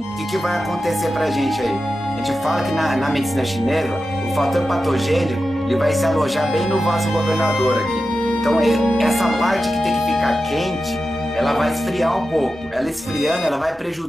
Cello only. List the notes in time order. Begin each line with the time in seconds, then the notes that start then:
Already playing: G#2
0.81 G#2
1.63 G#2
2.45 G#2
3.23 G2
4.03 G2
4.80 G2
5.57 G2
6.33 G#2
7.87 C#2
9.55 D#2
13.05 G#2